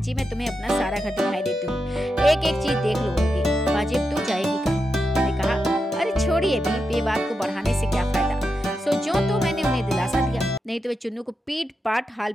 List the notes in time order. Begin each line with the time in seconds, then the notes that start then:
Already playing: A1
0.17 G1 G5
0.46 F#5
0.68 G3 B3 D4 G4 D5 E5 G5
0.96 D#5
1.17 G3 B3 D4 G4 D5 G5
1.46 B4
1.68 G1 B3
1.96 G3
2.17 B1 B3 G4 D5 G5
2.45 G3 C5
2.67 C2 B3 G4 B4 D5 G5
2.95 B3 C5
3.17 D2 A3 D5
3.45 D4 E5
3.66 A3 D4 F#4 D5 F#5
3.94 D4 G5
4.16 G3 A3 F#4 D5 F#5
4.28 A3
4.44 D4 A5
4.66 C2 E4 G5
4.94 G4 E5
5.15 C4 E4 C5 F#5 G5
5.43 G3 D#5
5.65 C4 E4 C5 E5 G5
5.92 G3 D5
6.15 D2 A3
6.44 D4
6.64 A3 F#4 D5 F#5 G5
6.93 D4 F5
7.14 A3 D4 F#4 D5 F#5
7.42 D4 G5
7.65 G1 G3 A5
7.92 B3 G5
8.14 B3 D4 G4 D5 G5 A5
8.41 G4 F#5
8.64 G3 B3 G4 D5 G5
8.92 D4 F#5
9.14 C2 G3 E5
9.41 E4 F#5
9.63 B1 G3 C4 E4 C5 G5
9.91 C4 G#5
10.13 C2 C4 E4 C5 G5
10.40 G4 E5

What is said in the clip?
जी, मैं तुम्हें अपना सारा घर दिखाई देती हूँ। एक एक चीज़ देख लो होगी। पाजेब तो जाएगी कहाँ? मैंने कहा अरे छोड़िए भी पे बात को बढ़ाने से क्या फ़ायदा? सो जो तो मैंने उन्हें दिलासा दिया, नहीं तो वे चुन्नू को पीट पाट हाल